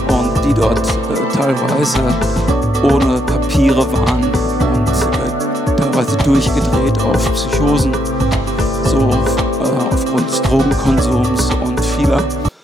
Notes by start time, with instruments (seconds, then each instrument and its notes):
Already playing: analog synth pad B2 C3 A3 G4, synth keys A3 E4 G4 B4 C5
0.08 log drum bass G1, synth keys A3 E4 G4 B4 D5, kick, cross-stick, open hi-hat, shaker
0.24 shaker
0.35 log drum bass A1, synth keys A3 E4 G4 B4 D5, analog synth pad A4, kick, high agogo, shaker
0.49 mid tom, shaker
0.61 log drum bass A1, synth keys A3 E4 G4 B4 C5, high agogo, shaker
0.77 cross-stick, shaker
0.88 kick, clap, high agogo, shaker
1.03 shaker
1.15 synth keys B5, shaker
1.30 high agogo, shaker
1.42 synth keys G5, shaker
1.57 high agogo, shaker
1.68 cross-stick, snare, shaker
1.83 high agogo, shaker
1.95 log drum bass G1, synth keys E5, clap, low woodblock, shaker
2.10 snare, high agogo, shaker
2.21 log drum bass G1, synth keys A3 E4 G4 B4 C5, cross-stick, open hi-hat, shaker
2.36 log drum bass G1, snare, shaker
2.47 log drum bass B1, analog synth pad D3 D4, synth keys B3 F#4 A4 C#5 D5, synth stab D4 A4 C#5, kick, high agogo, shaker
2.62 mid tom, shaker
2.74 synth keys B3 F#4 A4 C#5 D5, high agogo, shaker
2.89 log drum bass B1, synth stab D4 A4 C#5, cross-stick, shaker
3.01 kick, clap, high agogo, shaker
3.16 shaker
3.28 log drum bass A1, synth stab D4 A4 C#5, cross-stick, shaker
3.42 high agogo, shaker
3.54 log drum bass B1, synth stab D4 A4 C#5, kick, shaker
3.69 cross-stick, high agogo, shaker
3.81 shaker
3.95 log drum bass B1, synth stab D4 A4 C#5, mid tom, high agogo, shaker
4.07 log drum bass A1, kick, clap, low woodblock, shaker
4.22 synth stab D4 A4 C#5, high agogo, shaker
4.33 log drum bass A1, synth keys B3 F#4 A4 C#5 D5, kick, cross-stick, open hi-hat, shaker
4.49 shaker
4.60 log drum bass B1, synth keys B3 F#4 A4 C#5 E5, synth stab D4 A4 C#5, kick, high agogo, shaker
4.74 mid tom, shaker
4.86 log drum bass B1, synth keys B3 F#4 A4 C#5 D5, high agogo, shaker
5.01 synth stab D4 A4 C#5, cross-stick, shaker
5.13 kick, clap, high agogo, shaker
5.28 shaker
5.40 synth stab D4 A4 C#5, shaker
5.55 high agogo, shaker
5.66 synth stab D4 A4 C#5, kick, shaker
5.82 high agogo, shaker
5.93 cross-stick, snare, shaker
6.08 synth stab D4 A4 C#5, mid tom, high agogo, shaker
6.20 log drum bass A1, kick, clap, low woodblock, shaker
6.34 synth stab D4 A4 C#5, snare, high agogo, shaker
6.45 log drum bass A1, synth keys B3 F#4 A4 C#5 E5, kick, open hi-hat, shaker
6.60 log drum bass A1, snare, shaker
6.72 log drum bass A1, analog synth pad C3 G4, synth keys A3 E4 G4 B4 C5, synth stab C4 G4 B4, kick, high agogo, shaker
6.87 mid tom, shaker
6.99 synth keys A3 E4 G4 B4 C5, high agogo, shaker
7.14 log drum bass A1, synth stab C4 G4 B4, cross-stick, shaker
7.26 kick, clap, high agogo, shaker
7.41 shaker
7.52 log drum bass G1, synth stab C4 G4 B4, cross-stick, shaker
7.67 high agogo, shaker
7.79 log drum bass A1, synth stab C4 G4 B4, kick, shaker
7.93 cross-stick, high agogo, shaker
8.05 shaker
8.20 log drum bass A1, synth stab C4 G4 B4, mid tom, high agogo, shaker
8.32 log drum bass G1, kick, clap, low woodblock, shaker
8.47 synth stab C4 G4 B4, high agogo, shaker
8.58 log drum bass G1, synth keys A3 E4 G4 B4 D5, kick, cross-stick, open hi-hat, shaker
8.74 shaker
8.84 log drum bass A1, synth keys A3 E4 G4 B4 D5, analog synth pad C4, synth stab C4 G4 B4, kick, high agogo, shaker
8.99 mid tom, shaker
9.11 log drum bass A1, synth keys A3 E4 G4 B4 C5, high agogo, shaker
9.26 synth stab C4 G4 B4, cross-stick, shaker
9.38 kick, clap, high agogo, shaker
9.53 shaker
9.65 synth stab C4 G4 B4, shaker
9.79 high agogo, shaker
9.91 synth stab C4 G4 B4, kick, shaker
10.06 high agogo, shaker
10.18 cross-stick, snare, shaker
10.32 synth stab C4 G4 B4, high agogo, shaker
10.44 log drum bass G1, kick, clap, low woodblock, shaker
10.59 synth stab C4 G4 B4, synth keys C5 F#5, snare, high agogo, shaker
10.71 log drum bass G1, synth keys D5 G5, kick, cross-stick, open hi-hat, shaker
10.85 log drum bass G1, synth keys B4 E5, snare, shaker
10.97 log drum bass B1, analog synth pad D3 A3 D4, synth keys B3 F#4 A4 C#5 D5, synth stab D4 A4 C#5, kick, high agogo, shaker
11.12 mid tom, shaker
11.23 synth keys B3 F#4 A4 C#5 D5, high agogo, shaker
11.39 log drum bass B1, synth stab D4 A4 C#5, cross-stick, shaker
11.50 kick, clap, high agogo, shaker
11.65 shaker
11.77 log drum bass A1, synth stab D4 A4 C#5, cross-stick, shaker
11.92 high agogo, shaker
12.04 log drum bass B1, synth stab D4 A4 C#5, kick, shaker
12.18 cross-stick, high agogo, shaker
12.30 shaker
12.45 log drum bass B1, synth stab D4 A4 C#5, mid tom, high agogo, shaker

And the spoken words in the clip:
und die dort äh, teilweise ohne Papiere waren und äh, teilweise durchgedreht auf Psychosen, so äh, aufgrund des Drogenkonsums und vieler